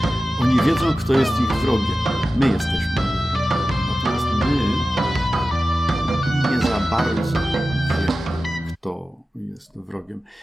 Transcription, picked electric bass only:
X:1
M:4/4
L:1/16
Q:1/4=82
K:Em
V:1 name="Picked electric bass" clef=bass
A,,,2 A,,,4 A,,4 A,,, A,,,4- A,,, | B,,,2 B,,,4 B,,4 B,,, B,,,3 E,,2- | E,,2 E,,4 E,4 E,, E,,4- E,, |]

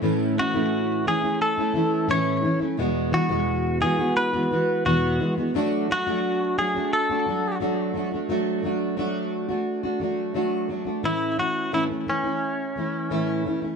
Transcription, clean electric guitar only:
X:1
M:4/4
L:1/16
Q:1/4=87
K:A
V:1 name="Clean electric guitar"
z2 F4 G2 A4 c3 z | z2 F4 G2 B4 F3 z | z2 F4 G2 A4 z4 | z16 |
E2 F2 E2 C8 z2 |]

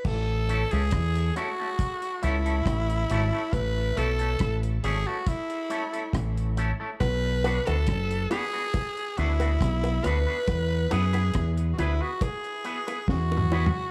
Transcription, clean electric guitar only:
X:1
M:4/4
L:1/16
Q:1/4=69
K:A
V:1 name="Clean electric guitar"
z2 [A,CEA] [A,CEA] z2 [A,CEA] [A,CEA] z2 [A,CEA] [A,CEA] z2 [A,CEA] [A,CEA] | z2 [A,CEA] [A,CEA] z2 [A,CEA] [A,CEA] z2 [A,CEA] [A,CEA] z2 [A,CEA] [A,CEA] | z2 [B,DFB] [B,DFB] z2 [B,DFB] [B,DFB] z2 [B,DFB] [B,DFB] z2 [B,DFB] [B,DFB] | z2 [B,EGB] [B,EGB] z2 [B,EGB] [B,EGB] z2 [B,EGB] [B,EGB] z2 [B,EGB] z |]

